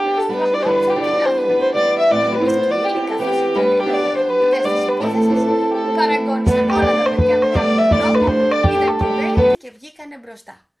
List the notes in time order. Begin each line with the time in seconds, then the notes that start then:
Already playing: G4
0.04 B3 D4 G4
0.17 A4
0.29 G3 B3 D4 G4 B4
0.54 D5
0.62 G2 D3 E3 G3 B4 C5
0.67 B3 D4
0.90 G4
0.95 G2 D3 E3 G3 B3 D4
1.02 D5
1.13 E3 G3 B3 D4
1.25 C5
1.38 B4
1.48 E3 G3 B3 D4
1.62 C5
1.74 E3 G3 B3 D4 D5
1.98 E5
2.10 A2 E3 B3 C4 E4 D5
2.34 B4
2.40 A2 E3 B3 C4 E4
2.47 C5
2.58 B3 C4 E4
2.70 D5
2.83 G4
2.94 B3 C4 E4
3.08 A4
3.19 E3 B3 C4 E4 G4
3.55 G3 B3 D4 G4 B4
3.79 G4
3.85 G3 B3 D4 G4 E5
3.93 D5
4.03 B3 D4 G4
4.16 C5
4.25 B4 C5
4.40 B3 D4 G4
4.52 C5
4.64 G3 B3 D4 G4 D5
4.88 B4
5.00 A2 E3 A3 C4 E4 A4
5.30 A2 E3 A3 C4 E4
5.34 A4 B4
5.48 A3 C4 E4
5.71 G4 A4
5.84 A3 C4 E4
6.09 E3 A3 C4 E4
6.46 G3 A3 B3 D4 B4, bodhran
6.70 G4, bodhran
6.75 G3 A3 B3 D4, bodhran
6.82 D5, bodhran
6.93 A3 B3 D4
7.06 C5, bodhran
7.18 B4, bodhran
7.30 A3 B3 D4
7.36 B4
7.42 C5, bodhran
7.50 E5
7.54 G3 A3 B3 D4 D5, bodhran
7.79 E5
7.91 D2 A2 D3 G3 A3 D4 D5, bodhran
8.15 B4, bodhran
8.21 D2 A2 D3 G3 A3 D4, bodhran
8.27 C5, bodhran
8.39 D3 G3 A3 D4
8.51 D5, bodhran
8.63 G4, bodhran
8.75 D3 G3 A3 D4
8.88 A4, bodhran
8.95 A4
9.00 D3 G3 A3 D4 G4, bodhran
9.34 B2 F#3 A4 B4, bodhran
9.38 A3 B3 D4